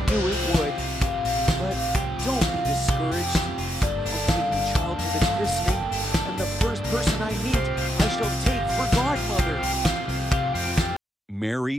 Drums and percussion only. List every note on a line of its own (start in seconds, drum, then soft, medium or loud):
0.08 kick loud
0.08 crash medium
0.32 open hi-hat medium
0.54 kick loud
0.54 snare loud
0.54 closed hi-hat medium
0.78 open hi-hat medium
1.01 kick loud
1.01 closed hi-hat medium
1.25 open hi-hat medium
1.48 kick loud
1.48 snare loud
1.48 closed hi-hat medium
1.71 open hi-hat medium
1.95 kick loud
1.95 closed hi-hat medium
2.19 open hi-hat medium
2.41 kick loud
2.41 snare loud
2.41 closed hi-hat medium
2.65 open hi-hat medium
2.88 kick loud
2.88 closed hi-hat medium
3.12 open hi-hat medium
3.35 kick medium
3.35 snare medium
3.35 closed hi-hat medium
3.58 open hi-hat medium
3.82 kick loud
3.82 closed hi-hat medium
4.06 open hi-hat medium
4.28 kick loud
4.28 snare loud
4.28 closed hi-hat medium
4.52 open hi-hat medium
4.75 kick loud
4.75 closed hi-hat medium
4.99 open hi-hat medium
5.22 kick loud
5.22 snare loud
5.22 closed hi-hat medium
5.44 open hi-hat medium
5.68 kick loud
5.68 closed hi-hat medium
5.92 open hi-hat medium
6.14 kick loud
6.14 snare loud
6.14 closed hi-hat medium
6.38 open hi-hat medium
6.61 kick loud
6.61 closed hi-hat medium
6.84 open hi-hat medium
7.07 kick loud
7.07 snare loud
7.07 closed hi-hat medium
7.30 open hi-hat medium
7.54 kick loud
7.54 closed hi-hat medium
7.77 open hi-hat medium
7.99 kick loud
7.99 snare loud
7.99 closed hi-hat medium
8.23 open hi-hat medium
8.46 kick loud
8.46 closed hi-hat medium
8.69 open hi-hat medium
8.92 kick loud
8.92 snare medium
8.92 closed hi-hat medium
9.16 open hi-hat medium
9.39 kick loud
9.39 closed hi-hat medium
9.63 open hi-hat medium
9.85 kick loud
9.85 snare loud
9.85 closed hi-hat medium
10.09 open hi-hat medium
10.32 kick loud
10.32 closed hi-hat medium
10.55 open hi-hat medium
10.78 kick loud
10.78 snare loud
10.78 closed hi-hat medium